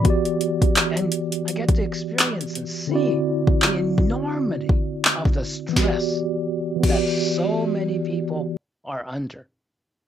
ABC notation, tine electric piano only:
X:1
M:4/4
L:1/8
Q:"Swing 16ths" 1/4=84
K:Em
V:1 name="Tine electric piano"
[E,B,FGd]8 | [D,CEFd]8 | [E,B,FGd] z2 [E,B,FGd]4- [E,B,FGd] |]